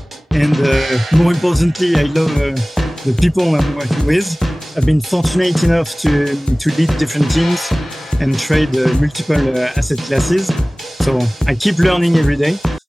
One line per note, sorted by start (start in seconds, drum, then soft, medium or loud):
0.11 closed hi-hat medium
0.31 kick loud
0.31 snare medium
0.42 snare medium
0.52 snare medium
0.63 snare medium
0.72 kick loud
0.72 crash loud
0.72 shaker loud
0.92 open hi-hat medium
0.92 shaker medium
1.13 kick loud
1.13 snare loud
1.13 shaker medium
1.33 open hi-hat medium
1.33 shaker medium
1.55 kick loud
1.55 shaker loud
1.75 open hi-hat medium
1.95 kick loud
1.95 snare loud
1.95 shaker loud
2.15 open hi-hat medium
2.15 shaker medium
2.26 snare medium
2.36 kick loud
2.36 shaker loud
2.56 open hi-hat loud
2.56 shaker medium
2.76 kick loud
2.76 snare loud
2.76 shaker loud
2.97 open hi-hat medium
2.97 shaker medium
3.18 kick loud
3.18 shaker loud
3.39 open hi-hat loud
3.39 shaker medium
3.59 kick loud
3.59 snare loud
3.59 shaker medium
3.80 open hi-hat medium
3.80 shaker medium
3.91 snare medium
3.99 kick loud
3.99 shaker loud
4.20 open hi-hat medium
4.20 shaker medium
4.40 kick loud
4.40 snare loud
4.40 shaker medium
4.61 open hi-hat medium
4.61 shaker medium
4.81 kick loud
4.81 shaker loud
5.02 open hi-hat medium
5.02 shaker medium
5.23 kick loud
5.23 snare loud
5.23 shaker loud
5.43 open hi-hat medium
5.43 shaker medium
5.55 snare medium
5.64 kick loud
5.64 shaker loud
5.85 open hi-hat medium
5.85 shaker medium
6.05 kick loud
6.05 snare loud
6.05 shaker loud
6.26 open hi-hat medium
6.26 shaker medium
6.46 kick loud
6.46 shaker loud
6.67 snare soft
6.67 open hi-hat medium
6.67 shaker medium
6.88 kick loud
6.88 snare loud
6.88 shaker loud
7.08 open hi-hat medium
7.08 shaker medium
7.21 snare medium
7.29 kick loud
7.29 crash loud
7.29 shaker loud
7.49 open hi-hat medium
7.49 shaker medium
7.70 kick loud
7.70 snare loud
7.70 shaker medium
7.90 open hi-hat medium
7.90 shaker medium
8.11 kick loud
8.11 shaker medium
8.31 snare soft
8.31 open hi-hat medium
8.31 shaker medium
8.52 kick loud
8.52 snare loud
8.52 shaker loud
8.73 open hi-hat medium
8.73 shaker medium
8.85 snare medium
8.94 kick loud
8.94 shaker loud
9.14 open hi-hat medium
9.14 shaker medium
9.34 kick loud
9.34 snare loud
9.34 shaker loud
9.54 open hi-hat medium
9.54 shaker medium
9.75 kick loud
9.75 shaker loud
9.95 snare soft
9.95 open hi-hat medium
9.95 shaker medium
10.15 kick loud
10.15 snare loud
10.15 shaker loud
10.37 open hi-hat medium
10.37 shaker medium
10.49 snare medium
10.57 kick loud
10.57 shaker loud
10.79 open hi-hat medium
10.79 shaker medium
11.00 kick loud
11.00 snare loud
11.00 shaker loud
11.20 open hi-hat medium
11.20 shaker medium
11.41 kick loud
11.41 shaker loud
11.61 open hi-hat medium
11.61 shaker medium
11.81 kick loud
11.81 snare loud
11.81 shaker loud
12.02 open hi-hat medium
12.02 shaker medium
12.14 snare medium
12.23 kick loud
12.23 shaker loud
12.43 open hi-hat medium
12.43 shaker medium
12.63 kick loud
12.63 snare loud
12.63 shaker medium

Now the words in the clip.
And uh, more importantly, I love uh, the people I'm working with. I've been fortunate enough to, to lead different teams and trade uh, multiple uh, asset classes. So I keep learning every day.